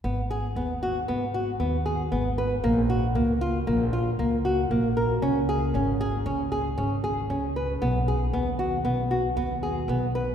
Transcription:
<<
  \new Staff \with { instrumentName = "Nylon-string guitar" } { \time 5/4 \key gis \dorian \tempo 4 = 116 b8 gis'8 b8 fis'8 b8 fis'8 b8 gis'8 b8 b'8 | ais8 fis'8 ais8 eis'8 ais8 eis'8 ais8 fis'8 ais8 ais'8 | cis'8 gis'8 cis'8 gis'8 cis'8 gis'8 cis'8 gis'8 cis'8 b'8 | b8 gis'8 b8 fis'8 b8 fis'8 b8 gis'8 b8 b'8 | }
  \new Staff \with { instrumentName = "Upright bass" } { \clef bass \time 5/4 \key gis \dorian gis,,4 dis,4 gis,,4 dis,4 gis,,4 | ais,,4 cis,4 ais,,4 cis,4 ais,,4 | cis,4 gis,,4 cis,4 gis,,4 cis,4 | b,,4 dis,4 b,,4 dis,4 b,,4 | }
>>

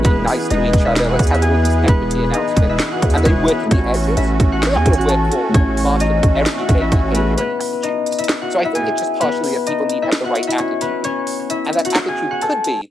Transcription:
<<
  \new Staff \with { instrumentName = "Harp" } { \time 4/4 \key e \major \tempo 4 = 131 <b b'>4 <dis' dis''>8. <e' e''>8 <fis' fis''>8 <e' e''>16 <gis' gis''>4 | <b b'>4 <dis' dis''>8. <e' e''>8 <fis' fis''>8 <e' e''>16 <cis' cis''>8 <b b'>8 | <cis' cis''>4 <e' e''>8. <fis' fis''>8 <gis' gis''>8 <fis' fis''>16 <a' a''>4 | <cis' cis''>4 <dis' dis''>8. <e' e''>8 <fis' fis''>8 <e' e''>16 <cis' cis''>8 <b b'>8 |
<b b'>4 <dis' dis''>8. <e' e''>8 <fis' fis''>8 <e' e''>16 <gis' gis''>4 | <b b'>4 <dis' dis''>8. <e' e''>8 <fis' fis''>8 <e' e''>16 <cis' cis''>8 <b b'>8 | <cis' cis''>4 <e' e''>8. <fis' fis''>8 <gis' gis''>8 <fis' fis''>16 <a' a''>4 | }
  \new Staff \with { instrumentName = "Grand piano" } { \time 4/4 \key e \major <e b gis' b'>1 | <e b gis' b'>1 | <a e' fis' cis''>1 | <e a fis' cis''>2.~ <e a fis' cis''>8 <a e' fis' gis'>8 |
r1 | r1 | r1 | }
  \new Staff \with { instrumentName = "Accordion" } { \time 4/4 \key e \major <e b gis' b'>1~ | <e b gis' b'>1 | <a cis' fis'>1~ | <a cis' fis'>1 |
r1 | r1 | r1 | }
  \new Staff \with { instrumentName = "808-style bass" } { \clef bass \time 4/4 \key e \major e,,8 r8 e,,8 e,,4 e,4. | e,,4 r8 e,,8 r8 e,8 e,,8 r8 | a,,4 a,,8 a,,8. e,16 a,,4 r8 | a,,4. a,,8 r8 a,,8 a,,4 |
r1 | r1 | r1 | }
  \new DrumStaff \with { instrumentName = "Drums" } \drummode { \time 4/4 <hh bd>8 hho8 hh8 <hh bd>8 \tuplet 3/2 { <hc hh sn>16 r16 r16 <hh bd>16 hh16 hh16 } hh8 hh8 | <hh bd>8 hh8 hh8 <hh bd>8 \tuplet 3/2 { <hc hh sn>16 r16 r16 <hh bd>16 hh16 hh16 } <hh bd>8 hh8 | <hh bd>8 hho8 hh8 <hh bd>8 \tuplet 3/2 { <hc hh sn>16 r16 r16 <hh bd>16 hh16 hh16 } hh8 hh8 | <hh bd>8 hho8 hh8 <hh bd>8 <hc hh sn>8 <hh bd>8 <hh bd>8 hh8 |
hh8 hho8 hh8 hh32 hh32 hh32 hh32 <hc hh sn>4 hh8 hh8 | hh8 hho8 hh8 hh8 \tuplet 3/2 { <hc hh sn>16 r16 r16 hh16 hh16 hh16 } hh8 hh8 | hh8 hho8 hh8 hh32 hh32 hh32 hh32 <hc hh sn>4 hh8 hh8 | }
>>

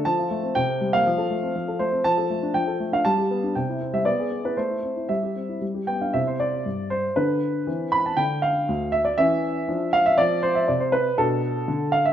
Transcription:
<<
  \new Staff \with { instrumentName = "Grand piano" } { \time 2/4 \key f \major \tempo 4 = 119 << { a''4 g''8. f''16~ | f''4. c''8 | \key c \major a''4 g''8. f''16 | a''4 g''8. e''16 |
d''8. b'16 c''4 | e''4 r8 g''16 f''16 | e''16 c''16 d''4 c''8 | b'4. b''16 a''16 |
g''8 f''4 e''16 d''16 | fes''4. f''16 e''16 | \key f \lydian d''8 c''16 e''16 d''16 c''16 b'8 | a'4. f''16 e''16 | } \\ { r2 | r2 | r2 | r2 |
r2 | r2 | e'2 | d'4 c'4 |
d'2 | des'4 d'4 | c'2 | d'2 | } >> }
  \new Staff \with { instrumentName = "Grand piano" } { \time 2/4 \key f \major f16 f'16 a16 c'16 c16 c'16 g16 bes16 | f16 a'16 a16 c'16 f16 a'16 a16 c'16 | \key c \major f16 a'16 a16 d'16 f16 a'16 a16 d'16 | g16 g'16 b16 d'16 c16 e'16 c'16 g16 |
b16 gis'16 b16 e'16 a16 e'16 c'16 e'16 | g16 g'16 c'16 e'16 g16 g'16 b16 d'16 | c4 g,4 | d4 e4 |
d4 d,4 | fes4 f4 | \key f \lydian f4 c4 | b,4 d4 | }
>>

